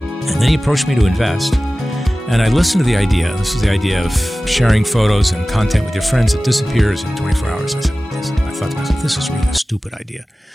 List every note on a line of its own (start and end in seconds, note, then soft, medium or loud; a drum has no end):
0.00 0.31 E3 medium
0.00 0.31 G#3 medium
0.00 0.31 C#4 medium
0.00 0.27 E4 medium
0.00 0.31 G#4 loud
0.00 2.02 C#5 medium
0.00 2.02 G#5 medium
0.00 2.04 D#6 medium
0.08 closed hi-hat soft
0.21 0.31 C#3 medium
0.21 closed hi-hat loud
0.34 0.44 C#3 medium
0.34 1.76 E3 medium
0.34 1.76 G#3 medium
0.34 1.76 C#4 medium
0.34 0.67 C#4 medium
0.34 1.76 G#4 medium
0.34 closed hi-hat medium
0.48 0.57 C#2 medium
0.48 kick loud
0.48 snare loud
0.48 closed hi-hat medium
0.60 closed hi-hat soft
0.74 0.84 C#3 medium
0.74 1.06 B3 medium
0.74 closed hi-hat medium
0.87 0.97 C#3 loud
0.87 closed hi-hat medium
1.00 1.19 C#2 medium
1.00 kick loud
1.00 closed hi-hat medium
1.13 1.45 E4 medium
1.13 closed hi-hat soft
1.26 1.36 C#3 medium
1.26 closed hi-hat loud
1.40 1.49 C#3 loud
1.40 closed hi-hat medium
1.52 1.72 C#2 medium
1.52 1.74 C#4 medium
1.52 kick loud
1.52 snare loud
1.52 closed hi-hat medium
1.67 closed hi-hat soft
1.79 1.89 C#3 medium
1.79 2.02 E3 medium
1.79 2.02 G#3 medium
1.79 2.01 B3 medium
1.79 2.02 C#4 medium
1.79 2.02 B4 loud
1.79 closed hi-hat medium
1.92 2.02 C#3 loud
1.92 closed hi-hat medium
2.05 2.16 E2 loud
2.05 2.42 E3 medium
2.05 2.42 F#3 medium
2.05 2.42 B3 medium
2.05 2.42 F#4 loud
2.05 2.38 F#4 medium
2.05 6.23 B4 medium
2.05 6.23 F#5 medium
2.05 9.58 E6 medium
2.05 kick loud
2.05 closed hi-hat medium
2.20 closed hi-hat soft
2.32 2.41 E1 medium
2.32 closed hi-hat loud
2.45 2.55 E1 medium
2.45 3.87 E3 medium
2.45 3.87 F#3 medium
2.45 3.87 B3 medium
2.45 2.77 D#4 medium
2.45 3.87 F#4 loud
2.45 snare soft
2.45 closed hi-hat medium
2.58 2.68 E2 medium
2.58 kick loud
2.58 snare loud
2.58 closed hi-hat medium
2.71 closed hi-hat soft
2.84 2.94 E1 medium
2.84 3.17 C#4 medium
2.84 closed hi-hat medium
2.97 3.07 E1 medium
2.97 closed hi-hat medium
3.11 3.30 E2 medium
3.11 kick loud
3.11 closed hi-hat medium
3.23 3.56 F#4 medium
3.23 closed hi-hat soft
3.37 3.47 E1 medium
3.37 closed hi-hat medium
3.50 3.60 E1 loud
3.50 closed hi-hat medium
3.63 3.82 E2 medium
3.63 3.85 D#4 medium
3.63 kick loud
3.63 snare loud
3.63 closed hi-hat medium
3.77 closed hi-hat soft
3.90 3.99 E1 medium
3.90 4.13 E3 medium
3.90 4.13 F#3 medium
3.90 4.13 B3 medium
3.90 4.11 C#4 medium
3.90 4.13 G#4 loud
3.90 closed hi-hat loud
4.03 4.13 E1 medium
4.03 closed hi-hat medium
4.16 4.25 E2 loud
4.16 4.52 E3 medium
4.16 4.52 F#3 medium
4.16 4.52 B3 medium
4.16 4.52 F#4 loud
4.16 4.48 B4 medium
4.16 kick loud
4.16 closed hi-hat medium
4.29 closed hi-hat soft
4.43 4.52 E1 medium
4.43 closed hi-hat medium
4.55 4.65 E1 medium
4.55 5.45 E3 medium
4.55 5.45 F#3 medium
4.55 5.45 B3 medium
4.55 5.45 F#4 medium
4.55 4.88 G#4 medium
4.55 closed hi-hat medium
4.69 4.79 E2 medium
4.69 kick loud
4.69 snare loud
4.69 closed hi-hat medium
4.82 closed hi-hat soft
4.95 5.05 E1 medium
4.95 5.27 F#4 medium
4.95 closed hi-hat medium
5.08 5.18 E1 medium
5.08 closed hi-hat medium
5.21 5.40 E2 loud
5.21 kick loud
5.21 closed hi-hat medium
5.35 5.67 B4 loud
5.35 closed hi-hat soft
5.48 5.57 E1 medium
5.48 6.24 E3 loud
5.48 6.24 F#3 medium
5.48 6.24 B3 medium
5.48 6.23 E4 loud
5.48 closed hi-hat medium
5.61 5.70 E1 loud
5.61 closed hi-hat medium
5.74 5.84 E2 medium
5.74 5.95 D#5 medium
5.74 kick loud
5.74 snare loud
5.74 closed hi-hat medium
5.87 closed hi-hat soft
6.00 6.10 E1 medium
6.00 6.22 E5 medium
6.00 closed hi-hat medium
6.14 6.23 E1 medium
6.14 closed hi-hat medium
6.27 6.37 C#2 loud
6.27 6.63 E3 medium
6.27 6.63 G#3 medium
6.27 6.63 C#4 medium
6.27 6.63 G#4 loud
6.27 6.59 G#4 medium
6.27 9.58 C#5 medium
6.27 8.35 G#5 medium
6.27 kick loud
6.27 closed hi-hat medium
6.40 closed hi-hat soft
6.53 6.63 C#3 medium
6.53 closed hi-hat loud
6.66 6.76 C#3 medium
6.66 8.08 E3 medium
6.66 8.08 G#3 medium
6.66 8.08 C#4 medium
6.66 6.98 E4 medium
6.66 8.08 G#4 loud
6.66 snare soft
6.66 closed hi-hat medium
6.79 6.89 C#2 medium
6.79 kick loud
6.79 snare loud
6.79 closed hi-hat medium
6.92 closed hi-hat soft
7.06 7.15 C#3 medium
7.06 7.38 D#4 medium
7.06 closed hi-hat medium
7.18 7.28 C#3 medium
7.18 closed hi-hat medium
7.32 7.51 C#2 medium
7.32 kick loud
7.32 closed hi-hat medium
7.45 7.77 G#4 medium
7.45 closed hi-hat soft
7.58 7.68 C#3 medium
7.58 closed hi-hat medium
7.72 7.81 C#3 loud
7.72 closed hi-hat medium
7.84 8.04 C#2 medium
7.84 8.06 E4 medium
7.84 kick loud
7.84 snare loud
7.84 closed hi-hat medium
7.98 closed hi-hat soft
8.11 8.20 C#3 medium
8.11 8.34 E3 medium
8.11 8.34 G#3 medium
8.11 8.34 C#4 medium
8.11 8.32 D#4 medium
8.11 8.34 B4 loud
8.11 closed hi-hat medium
8.24 8.34 C#3 loud
8.24 closed hi-hat medium
8.37 8.47 C#2 loud
8.37 8.74 E3 medium
8.37 8.74 G#3 medium
8.37 8.74 C#4 medium
8.37 8.69 E4 medium
8.37 8.74 G#4 loud
8.37 9.58 F#5 medium
8.37 kick loud
8.37 closed hi-hat medium
8.50 closed hi-hat soft
8.63 8.73 C#3 medium
8.63 closed hi-hat medium
8.77 8.86 C#3 medium
8.77 9.58 E3 medium
8.77 9.58 G#3 medium
8.77 9.58 C#4 medium
8.77 9.09 C#4 medium
8.77 9.58 G#4 medium
8.77 closed hi-hat medium
8.90 8.99 C#2 medium
8.90 kick loud
8.90 snare loud
8.90 closed hi-hat medium
9.03 closed hi-hat soft
9.16 9.26 C#3 medium
9.16 9.48 B3 medium
9.16 closed hi-hat medium
9.29 9.39 C#3 loud
9.29 closed hi-hat medium
9.43 9.58 C#2 medium
9.43 kick loud
9.43 closed hi-hat medium